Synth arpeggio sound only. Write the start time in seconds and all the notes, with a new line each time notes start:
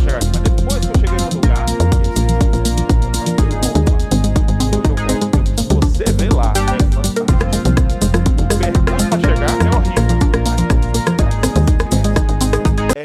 0.21 G#3
0.34 F3
0.46 C4
0.70 G#3
0.83 F3
0.94 C4
1.19 G#3
1.31 F3
1.43 D4
1.68 A#3
1.80 F3
1.92 D4
2.17 A#3
2.29 F3
2.41 D4
2.65 A#3
2.78 F3
2.90 D4
3.14 A#3
3.26 F3
3.38 D#4
3.63 C4
3.75 G#3
3.87 D#4
4.12 C4
4.24 G#3
4.36 D#4
4.60 C4
4.73 G#3
4.85 D#4
5.09 C4
5.22 G#3
5.33 D4
5.58 A#3
5.70 G3
5.82 D4
6.06 A#3
6.19 G3
6.31 D4
6.55 G4
6.68 G5
6.80 D5
7.04 G3
7.16 A#4
7.28 C4
7.53 G#3
7.65 F3
7.77 C4
8.02 G#3
8.14 F3
8.26 C4
8.51 G#3
8.63 F4
8.75 C4
8.99 G#3
9.12 F3
9.24 D4
9.48 A#3
9.61 F3
9.73 D4
9.97 A#3
10.09 F3
10.21 D4
10.46 A#3
10.58 F3
10.70 D4
10.95 A#3
11.07 F3
11.19 D#4
11.43 C4
11.56 G#3
11.68 D#4
11.92 C4
12.05 G#3
12.16 D#4
12.41 C4
12.53 G#4
12.65 D#4
12.90 C4